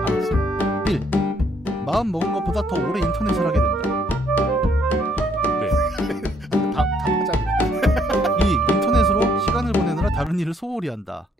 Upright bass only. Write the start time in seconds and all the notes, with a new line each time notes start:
Already playing: A1
0.31 G1
0.85 D2
1.39 G1
1.94 A1
2.46 D2
3.01 A1
3.55 G1
4.09 C2
4.63 D2
5.17 A1
5.71 G1
6.24 D2
6.78 D2
7.33 A1
7.86 G1
8.39 D2
8.93 G1
9.47 D2
10.01 G1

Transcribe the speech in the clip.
알았어요. 1. 마음 먹은 것보다 더 오래 인터넷을 하게 된다. 예. 네. 답, 답하자 그래. 2. 인터넷으로 시간을 보내느라 다른 일을 소홀히 한다.